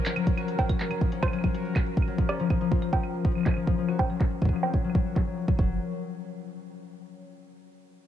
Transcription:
0.00 0.53 F3 medium
0.00 1.11 C#4 medium
0.00 5.60 A#4 medium
0.06 0.15 F#3 loud
0.06 clap loud
0.06 closed hi-hat medium
0.16 0.26 F#3 loud
0.16 closed hi-hat soft
0.16 claves medium
0.27 0.53 F#3 loud
0.27 kick loud
0.27 closed hi-hat medium
0.37 1.07 F#4 loud
0.37 closed hi-hat soft
0.37 claves medium
0.48 closed hi-hat medium
0.59 0.89 F#3 medium
0.59 kick loud
0.59 closed hi-hat soft
0.59 cowbell medium
0.69 kick loud
0.69 closed hi-hat medium
0.69 claves medium
0.80 clap loud
0.80 closed hi-hat soft
0.91 1.21 F#3 loud
0.91 closed hi-hat medium
0.91 claves medium
1.01 2.17 F3 medium
1.01 kick loud
1.01 closed hi-hat soft
1.12 2.29 C#4 medium
1.12 closed hi-hat medium
1.23 1.32 F#3 loud
1.23 kick loud
1.23 closed hi-hat soft
1.23 cowbell loud
1.23 claves medium
1.28 claves medium
1.33 1.43 F#3 loud
1.33 closed hi-hat medium
1.33 claves soft
1.39 claves soft
1.44 1.75 F#3 loud
1.44 kick loud
1.44 closed hi-hat soft
1.44 claves soft
1.54 2.24 F#4 loud
1.54 closed hi-hat medium
1.65 closed hi-hat soft
1.76 2.06 F#3 medium
1.76 kick loud
1.76 clap loud
1.76 closed hi-hat medium
1.76 claves medium
1.86 closed hi-hat soft
1.97 kick loud
1.97 closed hi-hat medium
2.02 claves soft
2.08 2.23 F#3 loud
2.08 closed hi-hat soft
2.18 2.38 F3 medium
2.18 kick loud
2.18 closed hi-hat medium
2.29 3.46 C#4 medium
2.29 closed hi-hat soft
2.29 cowbell loud
2.29 claves medium
2.40 2.49 F3 loud
2.40 closed hi-hat medium
2.50 2.60 F3 loud
2.50 kick loud
2.50 closed hi-hat soft
2.50 claves medium
2.61 2.92 F3 loud
2.61 closed hi-hat medium
2.71 3.95 F4 loud
2.71 kick loud
2.71 closed hi-hat soft
2.82 closed hi-hat medium
2.82 claves medium
2.93 3.24 F3 medium
2.93 kick loud
2.93 closed hi-hat soft
2.93 cowbell loud
3.03 closed hi-hat medium
3.03 claves soft
3.14 closed hi-hat soft
3.25 3.34 F3 loud
3.25 kick loud
3.25 closed hi-hat medium
3.32 closed hi-hat medium
3.35 3.55 F3 medium
3.35 closed hi-hat soft
3.35 claves soft
3.38 closed hi-hat medium
3.38 claves soft
3.41 claves soft
3.43 clap loud
3.43 claves medium
3.46 4.69 C#4 medium
3.46 kick loud
3.46 claves medium
3.49 claves medium
3.51 claves medium
3.54 closed hi-hat soft
3.54 claves medium
3.57 3.66 F3 loud
3.57 claves medium
3.62 closed hi-hat soft
3.67 3.77 F3 loud
3.67 kick loud
3.67 closed hi-hat medium
3.73 closed hi-hat soft
3.78 3.94 F3 medium
3.78 closed hi-hat soft
3.89 3.95 F#4 loud
3.89 closed hi-hat medium
3.89 claves medium
3.99 kick loud
3.99 cowbell loud
4.10 4.41 F#3 medium
4.10 closed hi-hat medium
4.10 claves medium
4.20 kick loud
4.20 clap loud
4.20 closed hi-hat soft
4.24 closed hi-hat soft
4.28 closed hi-hat soft
4.31 closed hi-hat medium
4.42 4.72 F#3 loud
4.42 kick loud
4.42 claves soft
4.45 kick medium
4.45 claves soft
4.49 5.64 F3 medium
4.49 kick medium
4.56 claves medium
4.63 4.70 C4 medium
4.63 closed hi-hat soft
4.63 cowbell loud
4.63 claves medium
4.74 4.83 F#3 medium
4.74 kick loud
4.74 closed hi-hat medium
4.84 4.94 F#3 loud
4.84 closed hi-hat soft
4.87 closed hi-hat soft
4.90 closed hi-hat soft
4.90 claves medium
4.92 closed hi-hat soft
4.95 5.15 F#3 loud
4.95 kick loud
4.95 closed hi-hat loud
4.98 closed hi-hat soft
5.00 closed hi-hat soft
5.03 closed hi-hat soft
5.06 5.12 F#4 medium
5.06 closed hi-hat soft
5.16 5.26 F#3 medium
5.16 kick loud
5.16 clap loud
5.16 claves medium
5.27 5.47 F#3 medium
5.27 closed hi-hat soft
5.30 closed hi-hat soft
5.34 closed hi-hat soft
5.37 closed hi-hat medium
5.41 closed hi-hat soft
5.45 5.58 F#3 medium
5.45 kick loud
5.45 closed hi-hat soft
5.45 claves medium
5.59 5.79 F#1 medium
5.59 5.79 F#3 medium
5.59 kick loud

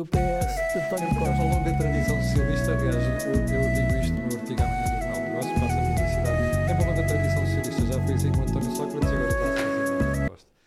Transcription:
0.13 0.24 C#2 medium
0.13 2.33 C#3 medium
0.13 2.33 G#3 medium
0.13 6.76 B3 medium
0.13 2.33 C#4 medium
0.13 4.26 E4 medium
0.13 0.58 F#5 medium
0.13 kick loud
0.13 cabasa soft
0.41 kick soft
0.41 cabasa medium
0.57 0.99 E5 medium
0.57 cabasa soft
0.69 cabasa soft
0.97 1.27 G#5 medium
0.97 cabasa medium
1.11 2.02 C#2 medium
1.11 high conga medium
1.11 cabasa soft
1.25 1.74 F#5 loud
1.25 cabasa soft
1.40 cabasa soft
1.52 kick medium
1.52 cabasa medium
1.68 cabasa soft
1.74 1.83 F#5 medium
1.80 2.36 E5 medium
1.80 cabasa soft
1.95 high conga medium
2.07 3.13 B1 medium
2.07 cabasa medium
2.23 cabasa soft
2.36 4.28 A3 medium
2.36 2.94 C#5 medium
2.36 kick loud
2.36 cabasa soft
2.64 cabasa medium
2.79 cabasa soft
2.92 3.49 D#5 medium
2.92 cabasa soft
3.20 cabasa medium
3.34 3.96 B1 medium
3.34 kick medium
3.34 high conga medium
3.34 cabasa soft
3.47 4.03 E5 medium
3.47 cabasa soft
3.63 cabasa soft
3.75 cabasa medium
3.90 kick medium
3.90 cabasa soft
4.02 4.13 E2 medium
4.02 cabasa soft
4.17 high conga medium
4.31 6.78 D#3 medium
4.31 6.78 E3 medium
4.31 6.78 F#4 medium
4.31 8.99 G#4 medium
4.31 cabasa medium
4.46 cabasa soft
4.58 4.68 E1 medium
4.58 5.03 F#5 medium
4.58 kick loud
4.58 cabasa soft
4.86 kick medium
4.86 cabasa medium
5.01 5.43 E5 medium
5.01 cabasa soft
5.14 cabasa soft
5.42 5.71 G#5 medium
5.42 cabasa medium
5.56 6.46 E1 medium
5.56 high conga medium
5.56 cabasa soft
5.70 5.99 F#5 loud
5.70 cabasa soft
5.85 cabasa soft
5.97 6.27 E5 medium
5.97 kick loud
5.97 cabasa medium
6.13 cabasa soft
6.25 6.69 D#5 medium
6.25 cabasa soft
6.39 high conga medium
6.52 7.57 F#1 medium
6.52 cabasa medium
6.68 6.82 F#5 medium
6.68 cabasa soft
6.80 9.00 F#3 medium
6.80 9.00 C#4 medium
6.80 9.00 E4 medium
6.80 9.00 A4 medium
6.80 7.64 E5 medium
6.80 kick loud
6.80 cabasa soft
6.96 cabasa soft
7.08 cabasa medium
7.24 cabasa soft
7.36 cabasa soft
7.64 cabasa medium
7.78 8.41 F#1 medium
7.78 kick medium
7.78 high conga medium
7.78 cabasa soft
7.92 cabasa soft
8.07 cabasa soft
8.20 cabasa medium
8.34 kick medium
8.34 cabasa soft
8.47 8.57 A1 medium
8.47 cabasa soft
8.61 high conga medium
8.61 cabasa soft
8.75 cabasa medium
8.90 cabasa soft
9.01 9.13 C#2 medium
9.01 10.28 C#3 medium
9.01 10.28 G#3 medium
9.01 10.28 B3 medium
9.01 9.17 C#4 medium
9.01 10.28 E4 medium
9.01 9.17 B4 medium
9.01 10.16 C#5 medium
9.01 9.17 D#5 medium
9.01 9.18 E5 medium
9.01 kick loud
9.01 cabasa soft
9.16 low conga medium
9.30 kick medium
9.30 cabasa medium
9.44 9.96 C#4 medium
9.44 9.97 B4 medium
9.44 9.97 D#5 medium
9.44 9.97 E5 medium
9.44 cabasa soft
9.58 clap medium
9.58 cabasa soft
9.86 cabasa medium
9.99 10.28 C#2 medium
9.99 10.28 C#4 medium
9.99 10.28 B4 medium
9.99 10.28 D#5 medium
9.99 10.28 E5 medium
9.99 high conga medium
9.99 cabasa soft
10.14 10.28 E5 loud
10.14 cabasa soft

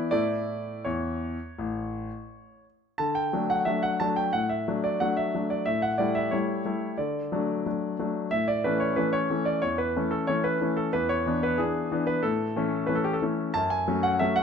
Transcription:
0.11 0.63 A2 medium
0.11 0.71 A3 soft
0.11 0.71 E4 soft
0.11 0.85 D5 medium
0.85 1.36 E2 medium
0.85 2.64 C#5 medium
1.58 2.08 A1 soft
2.98 3.32 D3 soft
2.98 3.15 A5 medium
3.15 3.49 G5 medium
3.33 3.63 F#3 soft
3.33 3.63 A3 soft
3.33 3.63 D4 soft
3.50 3.66 F#5 medium
3.65 3.96 F#3 soft
3.65 3.96 A3 soft
3.65 3.97 D4 soft
3.65 3.82 E5 medium
3.83 3.99 F#5 medium
4.00 4.30 F#3 soft
4.00 4.30 A3 soft
4.00 4.30 D4 soft
4.00 4.16 A5 medium
4.16 4.33 G5 medium
4.33 4.66 A2 soft
4.33 4.49 F#5 medium
4.49 4.83 E5 medium
4.68 4.97 F#3 soft
4.68 4.97 A3 soft
4.68 4.98 D4 soft
4.84 5.00 D5 medium
5.00 5.31 F#3 soft
5.00 5.31 A3 soft
5.00 5.31 D4 soft
5.00 5.17 F#5 medium
5.17 5.50 E5 medium
5.34 5.64 F#3 soft
5.34 5.64 A3 soft
5.34 5.64 D4 soft
5.50 5.67 D5 medium
5.66 5.99 A2 soft
5.66 5.83 E5 medium
5.82 5.99 F#5 medium
5.98 6.29 G3 soft
5.98 6.29 A3 soft
5.98 6.30 E4 soft
5.98 6.15 D5 medium
6.15 6.32 E5 medium
6.31 6.62 G3 soft
6.31 6.63 A3 soft
6.31 6.63 E4 soft
6.31 6.98 C#5 medium
6.65 6.95 G3 soft
6.65 6.96 A3 soft
6.65 6.96 E4 soft
6.98 7.31 D3 soft
6.98 7.98 D5 soft
7.32 7.62 F#3 soft
7.32 7.62 A3 soft
7.32 7.63 D4 soft
7.66 7.96 F#3 soft
7.66 7.96 A3 soft
7.66 7.96 D4 soft
7.99 8.29 F#3 soft
7.99 8.29 A3 soft
7.99 8.29 D4 soft
8.31 8.64 A2 soft
8.31 8.48 E5 medium
8.48 8.64 D5 medium
8.64 8.94 E3 soft
8.64 8.95 A3 soft
8.64 8.95 C#4 soft
8.64 8.81 B4 medium
8.80 8.97 C#5 medium
8.96 9.27 E3 soft
8.96 9.27 A3 soft
8.96 9.27 C#4 soft
8.96 9.13 B4 medium
9.13 9.46 C#5 medium
9.30 9.60 E3 soft
9.30 9.60 A3 soft
9.30 9.60 C#4 soft
9.45 9.62 D5 medium
9.62 9.95 E2 soft
9.62 9.79 C#5 medium
9.78 10.11 B4 medium
9.96 10.25 E3 soft
9.96 10.26 A3 soft
9.96 10.26 C#4 soft
10.11 10.28 A4 medium
10.27 10.58 E3 soft
10.27 10.58 A3 soft
10.27 10.58 C#4 soft
10.27 10.44 C#5 medium
10.44 10.77 B4 medium
10.61 10.90 E3 soft
10.61 10.90 A3 soft
10.61 10.91 C#4 soft
10.77 10.93 A4 medium
10.93 11.25 E2 soft
10.93 11.09 B4 medium
11.09 11.42 C#5 medium
11.26 11.55 E3 soft
11.26 11.56 B3 soft
11.26 11.56 D4 soft
11.43 11.59 B4 medium
11.58 11.88 E3 soft
11.58 11.88 B3 soft
11.58 11.88 D4 soft
11.58 12.07 G#4 medium
11.92 12.21 E3 soft
11.92 12.21 B3 soft
11.92 12.21 D4 soft
12.07 12.23 B4 medium
12.23 12.55 A2 soft
12.23 12.86 A4 medium
12.56 12.86 E3 soft
12.56 12.86 A3 soft
12.56 12.86 C#4 soft
12.86 13.18 E3 soft
12.86 13.19 A3 soft
12.86 13.19 C#4 soft
12.86 12.95 B4 medium
12.95 13.04 A4 medium
13.04 13.13 G4 medium
13.13 13.22 A4 medium
13.22 13.52 E3 soft
13.22 13.52 A3 soft
13.22 13.52 C#4 soft
13.54 13.87 F#2 medium
13.54 13.71 A5 medium
13.70 14.04 G#5 medium
13.88 14.17 F#3 soft
13.88 14.17 A3 soft
13.88 14.18 C#4 soft
14.03 14.20 F#5 medium
14.19 14.42 F#3 soft
14.19 14.42 A3 soft
14.19 14.42 C#4 soft
14.19 14.36 E5 medium
14.36 14.42 F#5 medium

